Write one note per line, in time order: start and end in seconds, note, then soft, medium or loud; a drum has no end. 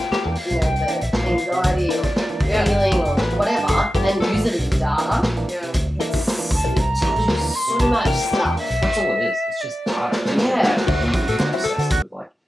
0.00 0.04 A#3 soft
0.00 0.05 D4 soft
0.00 0.38 G5 loud
0.11 0.32 G4 loud
0.11 muted fingered electric bass stroke medium
0.11 snare loud
0.25 0.35 E2 medium
0.25 0.36 E3 medium
0.25 0.36 A#3 medium
0.25 0.36 D4 medium
0.35 0.65 F5 medium
0.35 open hi-hat medium
0.50 0.60 B1 medium
0.50 0.62 C3 medium
0.50 closed hi-hat soft
0.62 0.83 C2 loud
0.62 0.75 C3 medium
0.62 1.03 G5 loud
0.62 kick loud
0.62 closed hi-hat medium
0.76 0.81 A#3 soft
0.76 0.81 D4 soft
0.76 closed hi-hat soft
0.88 1.00 E3 medium
0.88 1.01 A#3 medium
0.88 1.01 D4 medium
0.88 closed hi-hat medium
1.01 1.11 A#1 medium
1.01 1.16 E5 medium
1.01 closed hi-hat soft
1.13 1.34 A#1 medium
1.13 1.55 F5 medium
1.13 snare loud
1.26 1.38 E3 medium
1.26 1.38 A#3 medium
1.26 1.38 D4 medium
1.26 closed hi-hat soft
1.38 closed hi-hat medium
1.52 1.63 C3 medium
1.52 1.64 E5 medium
1.52 closed hi-hat soft
1.64 1.85 D2 loud
1.64 1.78 C3 medium
1.64 2.44 D5 medium
1.64 kick medium
1.64 closed hi-hat medium
1.78 closed hi-hat soft
1.89 2.03 E3 medium
1.89 2.03 A#3 medium
1.89 2.03 D4 medium
1.89 2.04 E4 medium
1.89 2.05 A#4 medium
1.89 2.05 E5 medium
1.89 closed hi-hat medium
2.03 2.09 A#3 soft
2.03 2.09 D4 soft
2.03 kick medium
2.03 snare soft
2.03 closed hi-hat medium
2.16 snare loud
2.29 2.41 E3 medium
2.29 2.41 A#3 medium
2.29 2.41 D4 medium
2.29 closed hi-hat soft
2.40 2.52 D2 medium
2.40 2.70 F5 medium
2.40 kick loud
2.40 open hi-hat medium
2.53 2.64 F#1 medium
2.53 2.67 C3 medium
2.53 2.68 E4 medium
2.53 2.68 A#4 medium
2.53 2.67 D5 medium
2.53 closed hi-hat medium
2.66 2.87 G1 loud
2.66 2.80 G2 medium
2.66 2.80 D3 medium
2.66 3.18 G5 medium
2.66 kick loud
2.66 closed hi-hat medium
2.80 2.86 A3 soft
2.80 2.86 B3 soft
2.80 closed hi-hat soft
2.92 3.05 F3 medium
2.92 3.05 A3 medium
2.92 3.06 B3 medium
2.92 3.04 G4 medium
2.92 kick loud
2.92 closed hi-hat medium
3.05 3.16 F1 medium
3.05 3.16 A4 medium
3.05 closed hi-hat soft
3.17 3.39 A1 medium
3.17 3.38 B4 loud
3.17 snare loud
3.30 3.43 F3 medium
3.30 3.44 A3 medium
3.30 3.43 B3 medium
3.30 closed hi-hat soft
3.42 3.68 A5 loud
3.42 closed hi-hat medium
3.56 3.69 G2 medium
3.56 3.69 D3 medium
3.56 closed hi-hat soft
3.68 3.80 G1 medium
3.68 3.83 G2 medium
3.68 3.83 D3 medium
3.68 3.77 A4 loud
3.68 3.93 F5 medium
3.68 kick loud
3.68 closed hi-hat loud
3.94 4.06 G2 medium
3.94 4.08 F3 medium
3.94 4.07 A3 medium
3.94 4.08 B3 medium
3.94 4.15 G4 loud
3.94 4.10 A4 medium
3.94 4.10 B4 medium
3.94 4.43 D5 medium
3.94 4.10 G5 medium
3.94 kick medium
3.94 closed hi-hat medium
4.08 4.13 A3 soft
4.08 4.14 B3 soft
4.08 closed hi-hat medium
4.20 4.41 A4 loud
4.20 muted fingered electric bass stroke soft
4.20 snare loud
4.34 4.44 A1 medium
4.34 4.46 F3 medium
4.34 4.46 A3 medium
4.34 4.46 B3 medium
4.46 open hi-hat medium
4.59 4.69 B1 medium
4.59 4.71 G2 medium
4.59 4.71 D3 medium
4.59 closed hi-hat medium
4.71 4.93 C2 loud
4.71 4.85 C3 medium
4.71 kick loud
4.71 closed hi-hat medium
4.85 4.90 A#3 soft
4.85 4.90 D4 soft
4.97 5.10 E3 medium
4.97 5.11 A#3 medium
4.97 5.11 D4 medium
4.97 closed hi-hat medium
5.11 5.21 A#1 medium
5.11 closed hi-hat soft
5.22 5.43 A#1 loud
5.22 snare loud
5.37 5.48 E3 medium
5.37 5.49 A#3 medium
5.37 5.49 D4 medium
5.37 closed hi-hat soft
5.49 closed hi-hat medium
5.62 5.74 C3 medium
5.62 closed hi-hat medium
5.74 5.95 D2 medium
5.74 5.88 C3 soft
5.74 kick loud
5.74 closed hi-hat medium
5.99 6.13 E3 medium
5.99 6.13 A#3 medium
5.99 6.13 D4 medium
5.99 6.21 E4 medium
5.99 6.21 A#4 medium
5.99 6.21 E5 loud
5.99 closed hi-hat medium
6.14 kick medium
6.14 snare soft
6.14 closed hi-hat soft
6.27 snare loud
6.38 6.51 E3 medium
6.38 6.51 A#3 medium
6.38 6.51 D4 medium
6.38 closed hi-hat soft
6.50 6.62 D2 medium
6.50 6.81 A5 loud
6.50 kick loud
6.50 open hi-hat medium
6.64 6.75 B1 medium
6.64 6.74 C3 medium
6.64 6.79 E4 medium
6.64 6.78 A#4 medium
6.64 6.78 D5 medium
6.64 closed hi-hat medium
6.76 6.98 C2 loud
6.76 6.89 C3 medium
6.76 7.56 A#5 loud
6.76 kick loud
6.76 closed hi-hat medium
6.90 6.95 A#3 soft
6.90 6.95 D4 soft
7.01 7.15 E3 medium
7.01 7.15 A#3 medium
7.01 7.15 D4 medium
7.01 7.15 G4 medium
7.01 kick loud
7.01 closed hi-hat medium
7.16 7.26 A#1 medium
7.16 7.27 A4 medium
7.16 closed hi-hat soft
7.28 7.49 D2 loud
7.28 7.49 A#4 loud
7.28 snare loud
7.41 7.53 E3 medium
7.41 7.53 A#3 medium
7.41 7.53 D4 medium
7.53 7.81 C6 loud
7.53 closed hi-hat medium
7.67 7.79 C3 medium
7.67 closed hi-hat soft
7.79 7.91 C2 medium
7.79 7.93 C3 medium
7.79 7.90 G4 medium
7.79 8.08 A5 loud
7.79 kick loud
7.79 closed hi-hat loud
7.94 closed hi-hat soft
8.05 8.17 C3 medium
8.05 8.19 E3 medium
8.05 8.18 A#3 medium
8.05 8.18 D4 medium
8.05 8.20 E4 medium
8.05 8.21 A#4 medium
8.05 8.27 A#4 loud
8.05 8.21 E5 medium
8.05 8.58 G5 loud
8.05 kick medium
8.05 closed hi-hat medium
8.19 8.24 A#3 soft
8.19 8.24 D4 soft
8.19 snare soft
8.19 closed hi-hat medium
8.30 8.44 A#3 medium
8.30 8.44 D4 medium
8.30 8.53 G4 loud
8.30 muted fingered electric bass stroke medium
8.30 snare loud
8.44 8.55 E2 medium
8.44 8.56 C3 medium
8.44 closed hi-hat soft
8.56 8.70 A#3 medium
8.56 8.70 D4 medium
8.56 9.62 E5 loud
8.56 open hi-hat medium
8.70 8.80 B1 medium
8.70 closed hi-hat medium
8.83 kick loud
8.83 crash medium
9.60 10.63 D5 medium
9.86 snare medium
10.12 snare medium
10.25 snare medium
10.37 snare medium
10.63 10.75 D4 medium
10.63 snare loud
10.75 11.11 F#4 medium
10.75 snare loud
10.87 11.09 D2 loud
10.87 11.01 D3 medium
10.87 11.02 F#4 medium
10.87 11.03 C5 medium
10.87 11.03 E5 loud
10.87 kick loud
10.87 crash loud
11.02 11.07 C4 soft
11.02 11.07 E4 soft
11.02 closed hi-hat soft
11.13 11.27 F#3 medium
11.13 11.27 C4 medium
11.13 11.27 E4 medium
11.13 11.66 F#4 loud
11.13 kick loud
11.13 closed hi-hat medium
11.28 11.38 A2 medium
11.28 11.36 A4 medium
11.28 closed hi-hat medium
11.39 11.51 D3 loud
11.39 snare loud
11.39 clap medium
11.53 11.65 F#3 medium
11.53 11.65 C4 medium
11.53 11.65 E4 medium
11.53 11.67 F#4 medium
11.53 11.67 C5 medium
11.53 11.66 E5 medium
11.53 closed hi-hat soft
11.64 11.73 A4 loud
11.64 11.93 A4 loud
11.64 muted fingered electric bass stroke soft
11.64 closed hi-hat medium
11.78 11.88 D3 loud
11.78 11.89 D3 medium
11.78 11.90 F#4 medium
11.78 11.90 C5 medium
11.78 11.89 F#5 medium
11.78 closed hi-hat medium
11.90 12.02 D2 medium
11.90 12.02 D3 medium
11.90 12.02 F#4 loud
11.90 kick loud
11.90 closed hi-hat loud